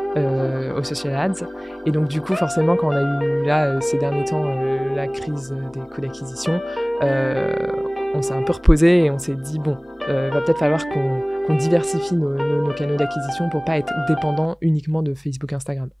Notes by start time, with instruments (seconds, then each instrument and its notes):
Already playing: tonewheel organ B3 D4 F4 G4, clean electric guitar G4
0.19 tonewheel organ B3 D4 F4 G4
2.32 clean electric guitar F5
2.61 clean electric guitar A#4
2.92 clean electric guitar F5
3.21 clean electric guitar A#4
3.51 clean electric guitar F5
3.74 tonewheel organ A#3 C4 E4 G4
3.81 clean electric guitar A#4
4.12 clean electric guitar G4
6.46 clean electric guitar D5
6.76 clean electric guitar A#4
7.06 clean electric guitar D4
7.29 tonewheel organ B3 C#4 F4 G#4
7.37 clean electric guitar G4
7.60 tonewheel organ A#3 C4 E4 G4
7.96 clean electric guitar G4
10.01 clean electric guitar D5
10.32 clean electric guitar A#4
10.62 clean electric guitar D4
10.86 tonewheel organ B3 D4 F4 G4
10.91 clean electric guitar G4
11.50 clean electric guitar G4
12.40 clean electric guitar A#4
12.70 clean electric guitar D5
12.99 clean electric guitar F5
13.29 clean electric guitar G5
13.88 clean electric guitar F5
14.17 clean electric guitar G5
14.42 tonewheel organ B3 D4 F4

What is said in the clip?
aux social ads. Et donc, du coup, forcément, quand on a eu là, ces derniers temps, la crise des coûts d'acquisition, on s'est un peu reposé et on s'est dit, bon, euh, va peut-être falloir qu'on diversifie nos, canaux d'acquisition pour pas être dépendant uniquement de Facebook, Instagram.